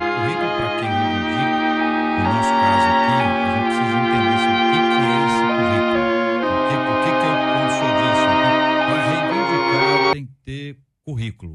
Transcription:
0.00 0.83 G#2 soft
0.00 0.89 F4 soft
0.00 0.87 G#4 soft
0.00 0.42 F5 soft
0.41 0.86 D#5 medium
0.86 6.43 A#2 soft
0.86 2.27 D#4 soft
0.86 5.05 G4 soft
0.86 1.81 G5 medium
1.79 2.26 G#5 medium
2.25 3.65 C#4 soft
2.25 3.21 A#5 medium
3.19 3.67 G#5 medium
3.65 6.43 F4 soft
3.65 5.95 G5 medium
5.04 5.51 A#4 medium
5.49 5.96 D#5 soft
5.95 6.40 C#5 medium
6.41 9.31 C3 medium
6.41 7.80 D#4 soft
6.41 6.86 C5 medium
6.41 7.82 G#5 medium
6.86 7.35 C5 medium
7.34 9.32 D#5 medium
7.81 9.33 D#4 soft
7.81 8.82 A#5 medium
8.80 9.31 G#5 medium
9.30 10.13 C#3 medium
9.30 9.81 F4 soft
9.30 10.13 A#4 medium
9.30 10.13 C#6 medium
9.79 10.13 G4 soft

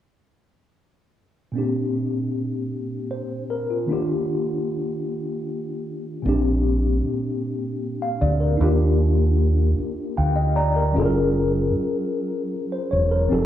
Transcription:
1.52 3.84 A#2 medium
1.52 3.85 A#3 soft
1.52 3.86 C4 soft
1.56 3.86 D4 soft
1.56 3.10 G4 medium
3.11 3.48 C5 medium
3.50 3.68 A#4 medium
3.70 3.90 F4 soft
3.86 6.19 D#3 medium
3.86 6.20 A#3 medium
3.86 6.20 D4 medium
3.91 6.21 F4 soft
3.91 6.22 G4 medium
6.22 6.99 A#1 medium
6.22 8.54 A#2 medium
6.22 8.55 A#3 medium
6.22 8.56 C4 soft
6.27 8.57 D4 medium
6.27 8.58 G4 medium
7.04 muted fingered electric bass stroke soft
8.02 8.20 F5 medium
8.21 8.56 D2 medium
8.21 8.39 D5 medium
8.40 8.77 A#4 soft
8.57 9.74 D#2 loud
8.57 10.90 A#3 medium
8.57 10.91 D4 medium
8.57 10.90 D#4 medium
8.62 10.92 F4 soft
8.62 10.93 G4 medium
9.78 muted fingered electric bass stroke soft
10.17 10.98 D2 medium
10.17 10.35 F5 medium
10.17 10.53 G5 medium
10.36 10.54 D#5 medium
10.56 10.74 D5 medium
10.56 10.92 A#5 medium
10.76 11.04 A#4 medium
10.92 11.70 F#1 medium
10.92 13.25 F#3 medium
10.92 13.26 C#4 medium
10.92 13.27 F4 medium
10.97 13.27 G#4 medium
10.97 11.03 A4 medium
11.06 12.54 A#4 medium
11.75 muted fingered electric bass stroke soft
12.73 12.90 C5 medium
12.91 13.27 E1 medium
12.91 13.10 C#5 medium
13.11 13.45 A#4 medium
13.28 13.45 F1 medium
13.28 13.45 F3 medium
13.28 13.45 C4 medium
13.28 13.45 D#4 soft
13.33 13.45 G4 medium
13.33 13.45 A4 medium

